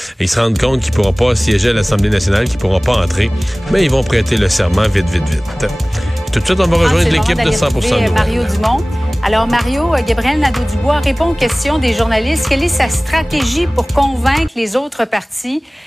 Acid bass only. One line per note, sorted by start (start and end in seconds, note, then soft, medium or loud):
0.56 0.67 D2 medium
0.69 0.73 D2 medium
0.93 0.99 D2 medium
1.04 1.29 F2 medium
1.27 1.32 A2 medium
1.40 1.53 D2 medium
1.51 1.58 F2 loud
1.64 1.68 D2 medium
1.75 1.82 D3 medium
1.88 1.94 D3 medium
1.99 2.06 F2 medium
2.12 2.24 D2 medium
2.23 2.27 A2 medium
2.46 2.57 D2 medium
2.60 2.63 D2 medium
2.83 2.89 D2 medium
2.94 3.19 F2 medium
3.18 3.22 A2 medium
3.31 3.43 D2 medium
3.42 3.49 F2 medium
3.55 3.58 D2 medium
3.66 3.73 D3 medium
3.79 3.85 D3 medium
3.89 3.96 F2 medium
4.02 4.15 D2 medium
4.13 4.17 A2 medium
4.37 4.48 D2 medium
4.50 4.54 D2 medium
4.74 4.80 D2 medium
4.85 5.10 F2 medium
5.08 5.13 A2 medium
5.21 5.34 D2 medium
5.32 5.39 F2 loud
5.45 5.49 D2 medium
5.56 5.63 D3 medium
5.69 5.75 D3 medium
5.80 5.87 F2 medium
5.93 6.05 D2 medium
6.04 6.08 A2 medium
6.27 6.38 D2 medium
6.40 6.44 D2 medium
6.64 6.70 D2 medium
6.75 7.00 F2 medium
6.99 7.03 A2 medium
7.12 7.24 D2 medium
7.23 7.30 F2 medium
7.36 7.39 D2 medium
7.46 7.61 D3 medium
7.59 7.72 D2 medium
7.70 7.81 F3 medium
7.83 7.87 C2 medium
7.94 8.05 D2 medium
8.07 8.16 D2 medium
8.18 8.29 D2 medium
8.31 8.34 D2 medium
8.55 8.61 D2 medium
8.65 8.91 F2 medium
8.89 8.94 A2 medium
9.02 9.15 D2 medium
9.13 9.20 F2 medium
9.26 9.38 D2 medium
9.37 9.41 F2 medium
9.50 9.56 D3 medium
9.61 9.68 F2 medium
9.74 9.86 D2 medium
9.85 9.89 A2 medium
10.08 10.19 D2 medium
10.21 10.25 D2 medium
10.45 10.51 D2 medium
10.56 10.81 F2 medium
10.80 10.84 A2 medium
10.93 11.05 D2 medium
11.04 11.11 F2 loud
11.17 11.29 D2 medium
11.27 11.32 F2 medium
11.40 11.46 D3 medium
11.51 11.58 F2 medium
11.64 11.77 D2 medium
11.75 11.79 A2 medium
11.99 12.10 D2 medium
12.12 12.15 D2 medium
12.36 12.42 D2 medium
12.46 12.72 F2 medium
12.70 12.75 A2 medium
12.83 12.96 D2 medium
12.94 13.01 F2 loud
13.07 13.19 D2 medium
13.18 13.22 F2 medium
13.31 13.37 D3 medium
13.42 13.49 F2 medium
13.55 13.67 D2 medium
13.65 13.70 A2 medium
13.89 14.00 D2 medium
14.02 14.06 D2 medium
14.26 14.32 D2 medium
14.37 14.48 F2 medium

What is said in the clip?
ils se rendent compte qu'ils pourront pas siéger à l'Assemblée nationale, qu'ils pourront pas entrer, mais ils vont prêter le serment vite, vite, vite. Et tout de suite, on va ah, rejoindre l'équipe de 100% Nouvelles. Mario Dumont. Alors, Mario, euh, Gabriel Nadeau-Dubois répond aux questions des journalistes. Quelle est sa stratégie pour convaincre les autres partis